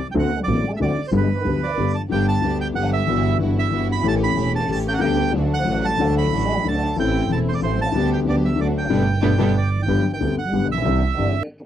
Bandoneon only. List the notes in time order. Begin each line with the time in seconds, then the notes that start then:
0.11 G5
0.19 F#5
0.44 D5
0.77 E5
0.82 D5
1.08 C5
1.17 B4
1.63 D5
1.95 A5
2.12 G5
2.28 A5
2.61 G5
2.75 F#5
2.93 E5
3.59 E5
3.92 B5
4.08 A5
4.23 B5
4.56 A5
4.72 A5
4.88 G5
4.94 F#5
5.01 G5
5.54 F#5
5.85 A5
6.18 B5
6.68 A5
7.00 G5
7.32 A5
7.48 C5
7.54 D5
7.63 C5
7.81 A5
8.13 G5
8.29 D5
8.45 E5
8.61 D5
8.78 G5
9.58 D5
9.82 G5
10.13 G5
10.38 F#5
10.71 E5